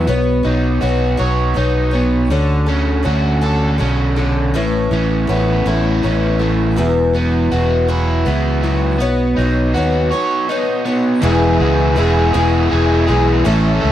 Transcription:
Already playing: F#4
0.07 B1 B3 D#4 F#4 C#5
0.43 B1 D#4 F#4 C#5
0.81 B1 B3 D#4 F#4 C#5
1.17 B1 B3 D#4 F#4 C#5
1.54 B1 B3 D#4 F#4 C#5
1.91 B3 D#4 F#4 C#5
2.30 D2 D3 C#4 F#4 A4
2.66 C#4 F#4 A4
3.03 D2 D3 C#4 F#4 A4
3.41 D3 C#4 F#4 A4
3.78 B1 D3 C#4 F#4 A4
4.16 D3 C#4 F#4 A4
4.54 A1 A2 A3 B3 C#4 E4
4.91 A1 B3 C#4 E4
5.27 A1 A3 B3 C#4 E4
5.66 A1 A2 A3 B3 C#4 E4
6.03 A1 A3 B3 C#4 E4
6.39 A3 B3 C#4 E4
6.76 E1 E2 E3 F#3 B3 E4 F#4
7.14 F#3 B3 E4 F#4
7.51 E1 F#3 B3 E4 F#4
7.88 E2 E3 F#3 B3 E4 F#4
8.25 C#2 F#3 B3 E4 F#4
8.63 F#3 B3 E4 F#4
9.00 B1 B3 D#4 F#4 C#5
9.36 B1 D#4 F#4 C#5
9.41 D#4
9.74 D#2 B3 D#4 F#4 C#5
10.12 B3 D#4 F#4 C#5
10.49 B3 D#4 F#4 C#5
10.85 B3 D#4 F#4 C#5
11.22 E1 E2 B2 E3 G#3 B3 E4 G#4 E5 B5 E6
11.59 C#2 E3 G#3 B3 G#4
11.96 E1 E3 G#3 B3 E4 G#4
12.34 E1 E2 E3 G#3 B3 E4 G#4
12.70 E1 E3 G#3 B3 G#4
13.08 B1 E3 G#3 B3 E4 G#4
13.45 A1 A2 E3 A3 C#4 E4 A4 E5 C#6
13.81 C#2 A3 C#4 A4

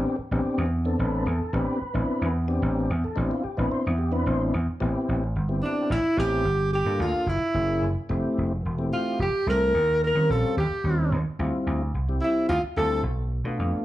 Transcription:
Already playing: B3 C4 D4 G4
0.19 muted slap bass stroke
0.31 A1 B3 C4 D4 G4
0.45 muted slap bass stroke
0.58 E2
0.85 B3 C4 D4 A4
0.99 A1 B4
1.26 E2 A4
1.41 muted slap bass stroke
1.53 A1 B3 C4 D4 G4 B4
1.81 muted slap bass stroke
1.94 A1 B3 C4 D4 E4
2.09 muted slap bass stroke
2.22 E2
2.48 B3 C4 D4 G4
2.62 A1
2.90 E2
3.04 A4, muted slap bass stroke
3.16 A1 B3 C4 D4 E4 G4
3.31 F4
3.44 G4, muted slap bass stroke
3.57 A1 B3 C4 D4 E4 B4
3.72 C5
3.86 E2 E4
3.98 G4
4.12 B3 C4 D4 E4 B4
4.26 A1 C5
4.54 E2
4.67 muted slap bass stroke
4.80 A1 B3 C4 E4 G4
5.09 A1
5.36 G1
5.49 B3 C4 E4 G4
5.62 D4
5.90 A1 E4
6.17 A1 B3 C4 E4 G4
6.44 G1
6.73 G4
6.86 G2 A#3 D4 F4 A4
6.99 D2 F4
7.13 muted slap bass stroke
7.26 F#1 E4
7.41 muted slap bass stroke
7.54 F#1 A#3 C#4 E4 G#4
7.82 F#1
8.09 F1 A3 C4 E4 G4
8.38 F1
8.65 E1
8.79 A3 C4 E4 G4
8.93 F4
9.19 F1 G4
9.47 C2 A3 C4 E4 A4 A#4
9.74 D#2
10.04 A#4
10.15 D#3 G3 C4 C#4 F4
10.30 A#1 A4
10.44 muted slap bass stroke
10.57 D#2 G4
10.71 muted slap bass stroke
10.84 D#2 G3 C4 C#4 D#4
11.12 D#2
11.39 D2 G3 C4 E4 F4
11.67 D2
11.94 C2
12.09 G3 C4 E4 G4
12.21 E4
12.49 D2 F4
12.63 muted slap bass stroke
12.77 D2 G3 C4 E4 F4 A4
13.03 B1
13.44 B2 A3 B3 D4 F4
13.59 F2
13.73 muted slap bass stroke

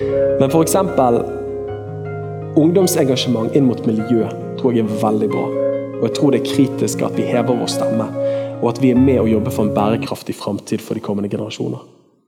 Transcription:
Already playing: C#2 G#2 G#3 C4 C5
0.08 F4 C#5
0.29 G#4
0.48 F4 D#5
0.68 C4
0.88 F4 F5
1.10 G#4
1.28 F4
1.48 C4
1.68 G#2 F#5
1.87 D#3
2.05 A#3 F5
2.23 C4
2.42 D#4
2.62 A#4
2.81 C5 F#5
3.00 D#5
3.21 C5
3.40 A#4
3.60 D#4
3.80 C4
3.99 A#2 F5
4.19 F3
4.40 G#3
4.62 C4
4.85 C#4
5.09 G#4
5.30 C5 C6
5.52 C#5
5.73 C5
5.93 G#4
6.13 C#4
6.33 C4
6.52 A#2 A#5
6.72 A#3
6.93 F3
7.13 C#4 G#5
7.32 D#4 F5
7.52 F4 F#5
7.66 A#5
7.71 C#5 G#5
7.93 D#5
8.13 C#5
8.34 F4
8.54 D#4
8.75 C#4
8.96 F#2 A5
9.16 C#3
9.37 F#3
9.58 C#4
9.80 D#4 F#5
10.03 F#4

